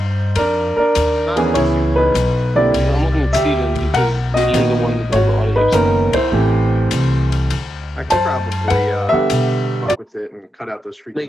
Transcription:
Already playing: upright bass G2, grand piano D#4 C5
0.35 upright bass F2, grand piano D4 A#4, ride
0.77 grand piano D4 A#4, muted upright bass stroke
0.95 upright bass D#2, hi-hat pedal, ride
1.36 grand piano E3 B3 C#4 G#4, ride
1.54 upright bass C#2, grand piano E4 C#5, ride
1.96 grand piano D#4 B4
2.14 upright bass B1, hi-hat pedal, ride
2.55 grand piano D3 A#3 C4 E4 G4 D5
2.74 upright bass C2, ride
3.33 upright bass D2, grand piano G4 E5, hi-hat pedal, ride
3.75 kick, ride
3.93 upright bass B1, grand piano A#4 F#5, ride
4.34 grand piano F#4 D#5, snare
4.53 upright bass A#1, grand piano D#3 A#3 B3 F#4, hi-hat pedal, ride
5.12 upright bass G#1, grand piano F#4 C#5, ride
5.56 grand piano D#4 B4
5.72 upright bass F#1, grand piano D#3 A#3 B3 C#4 D#4 A#4, hi-hat pedal, ride
6.13 grand piano E4 C5, muted upright bass stroke, kick, ride
6.32 upright bass A1, grand piano E3 A3 C4 G4
6.91 upright bass C2, hi-hat pedal, ride
7.32 ride
7.50 upright bass D2, ride
8.10 upright bass F#2, grand piano C5 A5, hi-hat pedal, ride
8.52 ride
8.68 upright bass G2, grand piano B4 F#5, ride
9.09 grand piano D3 G3 B3 G4 E5, muted upright bass stroke
9.13 grand piano F#5
9.30 upright bass B2, hi-hat pedal, ride
9.88 upright bass A2, grand piano F#4 D5, ride

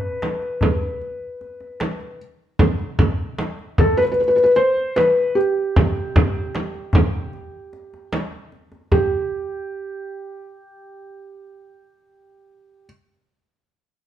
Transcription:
Already playing: felt piano B4
0.22 tombak tek, frame drum
0.42 tombak ka
0.61 tombak dum, frame drum
1.02 tombak ka
1.41 tombak ka
1.60 tombak ka
1.80 tombak tek, frame drum
2.01 tombak ka
2.59 frame drum, tombak dum
2.79 tombak ka
2.99 tombak dum, frame drum
3.38 tombak tek, frame drum
3.59 tombak ka
3.78 felt piano A4, frame drum, tombak dum
3.97 felt piano B4
4.04 felt piano B4
4.12 felt piano B4
4.17 felt piano B4, tombak ka
4.28 felt piano B4
4.36 felt piano B4
4.44 felt piano B4
4.56 felt piano C5, tombak ka
4.77 tombak ka
4.96 felt piano B4, tombak tek, frame drum
5.17 tombak ka
5.35 felt piano G4
5.76 frame drum, tombak dum
5.97 tombak ka
6.16 frame drum, tombak dum
6.55 tombak tek, frame drum
6.74 tombak ka
6.93 tombak dum, frame drum
7.13 tombak ka
7.33 tombak ka
7.73 tombak ka
7.94 tombak ka
8.13 tombak tek, frame drum
8.52 tombak ka
8.72 tombak ka
8.92 felt piano G4, frame drum, tombak dum

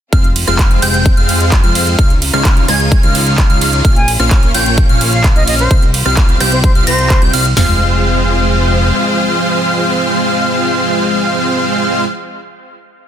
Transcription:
0.13 analog synth bass F1, supersaw synth G#3 C4 F4 C5 F5, string section G#3 C4 F4, digital synth lead F6, kick, closed hi-hat
0.24 closed hi-hat
0.36 open hi-hat, ride
0.47 analog synth bass F1, supersaw synth G#3 C4 F4 C5 F5, digital synth lead F6, cross-stick, closed hi-hat
0.59 kick, clap, closed hi-hat
0.71 closed hi-hat
0.82 analog synth bass F1, supersaw synth G#3 C4 F4 C5 G5, digital synth lead G6, open hi-hat, ride
0.94 closed hi-hat
1.06 kick, closed hi-hat
1.17 analog synth bass F1, supersaw synth G#3 C4 F4 C5 F5, digital synth lead F6, closed hi-hat
1.29 open hi-hat, ride
1.40 closed hi-hat
1.52 kick, clap, closed hi-hat
1.64 analog synth bass F2, supersaw synth G#3 C4 F4 C5 F5, digital synth lead F6, closed hi-hat
1.75 open hi-hat, ride
1.87 closed hi-hat
1.99 analog synth bass C#2, string section C#3 G#3 D#4, supersaw synth C#5, digital synth lead F6, kick, closed hi-hat
2.10 closed hi-hat
2.22 open hi-hat, ride
2.33 analog synth bass C#2, supersaw synth G#3 D#4 F4 C#5 F5, digital synth lead F6, cross-stick, closed hi-hat
2.45 kick, clap, closed hi-hat
2.57 closed hi-hat
2.68 analog synth bass C#2, supersaw synth G#3 D#4 F4 C#5 G#5, digital synth lead G#6, cross-stick, open hi-hat, ride
2.80 closed hi-hat
2.92 kick, closed hi-hat
3.03 analog synth bass C#2, supersaw synth G#3 D#4 F4 C#5 F5, digital synth lead F6, closed hi-hat
3.15 open hi-hat, ride
3.27 closed hi-hat
3.38 kick, clap, closed hi-hat
3.50 analog synth bass C#2, supersaw synth G#3 D#4 F4 C#5 F5, digital synth lead F6, closed hi-hat
3.61 open hi-hat, ride
3.73 closed hi-hat
3.85 analog synth bass A#1, supersaw synth A#3, string section A#3 C#4, digital synth lead F6, kick, closed hi-hat
3.96 flute G#5, closed hi-hat
4.08 open hi-hat, ride
4.20 analog synth bass A#1, supersaw synth A#3 C#4 F4 C#5 F5, digital synth lead F6, cross-stick, closed hi-hat
4.31 kick, clap, closed hi-hat
4.43 closed hi-hat
4.54 analog synth bass A#1, supersaw synth A#3 C#4 F4 C#5 G5, digital synth lead G6, open hi-hat, ride
4.66 closed hi-hat
4.78 kick, closed hi-hat
4.89 analog synth bass A#1, supersaw synth A#3 C#4 F4 C#5 F5, digital synth lead F6, closed hi-hat
5.01 open hi-hat, ride
5.13 flute F5, closed hi-hat
5.24 kick, clap, closed hi-hat
5.36 analog synth bass A#1, supersaw synth A#3 C#4 F4 C#5 F5, flute D#5, digital synth lead F6, closed hi-hat
5.47 flute D#5, open hi-hat, ride
5.59 flute C5, closed hi-hat
5.71 analog synth bass C2, string section C3 C4 G4, supersaw synth G3, digital synth lead F6, kick, closed hi-hat
5.82 closed hi-hat
5.94 open hi-hat, ride
6.06 analog synth bass C2, supersaw synth G3 C4 F4 C5 F5, digital synth lead F6, cross-stick, closed hi-hat
6.17 kick, clap, closed hi-hat
6.29 closed hi-hat
6.40 analog synth bass C2, supersaw synth G3 C4 F4 C5 G5, digital synth lead G6, cross-stick, open hi-hat, ride
6.52 flute C5, closed hi-hat
6.64 flute C5, kick, closed hi-hat
6.75 analog synth bass C2, supersaw synth G3 C4 F4 C5 F5, digital synth lead F6, closed hi-hat
6.87 analog synth bass C2, supersaw synth G3 C4 F4 C5 A#5, flute C5, digital synth lead A#6, open hi-hat, ride
6.99 closed hi-hat
7.10 kick, clap, closed hi-hat
7.22 analog synth bass C2, supersaw synth G3 C4 F4 C5 G5, digital synth lead G6, closed hi-hat
7.33 analog synth bass C2, supersaw synth G3 C4 F4 C5 F5, digital synth lead F6, open hi-hat, ride
7.45 closed hi-hat
7.57 analog synth bass F1, string section F3 F4 G#4 C5, supersaw synth G#3 C4 F4 C5 F5, digital synth lead F6, snare, floor tom, open hi-hat

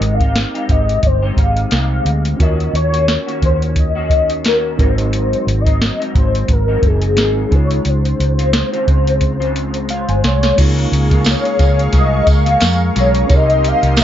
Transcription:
Already playing: clean electric guitar G#3 C4 D#4 G4, reed electric piano C4 D#4 G4 A#4, soft synth lead D#5
0.01 fingered electric bass G#1, closed hi-hat
0.14 soft synth lead F5
0.20 clean electric guitar C4 D#4 G4, kick, closed hi-hat
0.36 snare, closed hi-hat
0.54 clean electric guitar G#3 C4 D#4 G4, closed hi-hat
0.69 fingered electric bass G#1, soft synth lead D#5, kick, closed hi-hat
0.89 closed hi-hat
1.03 fingered electric bass G1, soft synth lead C5, kick, closed hi-hat
1.22 clean electric guitar G#3 C4 D#4 G4
1.37 fingered electric bass G#1, soft synth lead F5, kick, closed hi-hat
1.57 closed hi-hat
1.71 fingered electric bass C2, clean electric guitar G#3 C4 D#4 G4, snare, closed hi-hat
2.05 fingered electric bass D2, closed hi-hat
2.25 closed hi-hat
2.37 fingered electric bass D#2, clean electric guitar D#3 A#3 C#4 F#4, reed electric piano C#4 F4 F#4, kick, closed hi-hat
2.42 reed electric piano A#4, soft synth lead D#5
2.60 closed hi-hat
2.73 fingered electric bass D#2, soft synth lead C#5, closed hi-hat
2.92 clean electric guitar A#3 C#4 F#4, closed hi-hat
3.08 snare, closed hi-hat
3.27 clean electric guitar D#3 A#3 C#4 F#4, closed hi-hat
3.42 fingered electric bass D#2, soft synth lead C5, kick, closed hi-hat
3.62 closed hi-hat
3.76 soft synth lead D#5, kick, closed hi-hat
3.95 clean electric guitar D#3 A#3 C#4 F#4
4.10 kick, closed hi-hat
4.30 closed hi-hat
4.45 clean electric guitar D#3 A#3 C#4 F#4, soft synth lead A#4, snare, closed hi-hat
4.76 fingered electric bass G#1, clean electric guitar G#2 F#3 C4 D#4, reed electric piano C4 D#4 F#4, kick, closed hi-hat
4.81 reed electric piano A#4, soft synth lead C5
4.98 closed hi-hat
5.13 closed hi-hat
5.33 closed hi-hat
5.47 fingered electric bass G#1, closed hi-hat
5.60 soft synth lead D#5
5.65 clean electric guitar F#3 C4 D#4, kick, closed hi-hat
5.82 snare, closed hi-hat
6.00 clean electric guitar G#2 F#3 C4 D#4, closed hi-hat
6.15 fingered electric bass G#1, soft synth lead C5, kick, closed hi-hat
6.35 closed hi-hat
6.48 fingered electric bass G#1, soft synth lead A#4, kick, closed hi-hat
6.68 clean electric guitar G#2 F#3 C4 D#4
6.82 fingered electric bass F#1, kick, closed hi-hat
6.87 soft synth lead G#4
7.02 closed hi-hat
7.16 fingered electric bass G#1, clean electric guitar G#2 F#3 C4 D#4, reed electric piano C4 D#4 F#4 A#4, snare, closed hi-hat
7.49 fingered electric bass C#2, clean electric guitar C#3 G#3 F4, reed electric piano C#4 D#4 F4, kick, closed hi-hat
7.54 reed electric piano G#4, soft synth lead C#5
7.71 closed hi-hat
7.85 fingered electric bass C#2, soft synth lead C5, closed hi-hat
8.05 closed hi-hat
8.20 fingered electric bass C#2, closed hi-hat
8.38 clean electric guitar G#3 C4 F4, closed hi-hat
8.53 snare, closed hi-hat
8.72 clean electric guitar C#3 G#3 C4 F4, closed hi-hat
8.88 fingered electric bass C#2, kick, closed hi-hat
9.07 closed hi-hat
9.21 kick, closed hi-hat
9.40 clean electric guitar C#3 G#3 C4 F4, closed hi-hat
9.56 closed hi-hat
9.74 closed hi-hat
9.89 clean electric guitar G#3 F4, soft synth lead C5, reed electric piano F5, closed hi-hat
10.09 fingered electric bass G1, reed electric piano G#5, closed hi-hat
10.24 fingered electric bass C2, soft synth lead C#5, reed electric piano C6, snare, closed hi-hat
10.43 snare, closed hi-hat
10.56 fingered electric bass C#2, clean electric guitar C#3 G#3 A#3 F4, reed electric piano A#3 D#4 F4, analog synth pad G#4 F5 A#5 C#6, kick, closed hi-hat, crash, tambourine
10.61 reed electric piano G#4
10.79 closed hi-hat
10.92 fingered electric bass C#2, closed hi-hat
11.10 clean electric guitar C#3 G#3 A#3 F4, kick, closed hi-hat
11.24 snare, closed hi-hat, tambourine
11.30 soft synth lead C#5
11.45 closed hi-hat
11.59 fingered electric bass C#2, clean electric guitar C#3 G#3 A#3 F4, kick, closed hi-hat, tambourine
11.79 closed hi-hat
11.93 fingered electric bass C2, clean electric guitar G#3 A#3 F4, kick, closed hi-hat, tambourine
11.98 soft synth lead D#5
12.27 fingered electric bass C#2, kick, closed hi-hat, tambourine
12.31 soft synth lead F5
12.46 clean electric guitar G#3 A#3 F4, closed hi-hat
12.61 fingered electric bass F2, snare, closed hi-hat, tambourine
12.95 fingered electric bass B1, clean electric guitar C#3 G#3 A#3 F4, closed hi-hat, tambourine
13.00 soft synth lead C#5
13.15 closed hi-hat
13.27 fingered electric bass C2, clean electric guitar C3 G3 A#3, reed electric piano C4 D#4 G4, analog synth pad G4 D#5 C6, kick, closed hi-hat, tambourine
13.31 clean electric guitar D#4, reed electric piano A#4, soft synth lead D#5
13.50 closed hi-hat
13.64 soft synth lead F5, closed hi-hat
13.83 fingered electric bass C2, clean electric guitar C3 G3 A#3 D#4, closed hi-hat
13.97 snare, closed hi-hat, tambourine

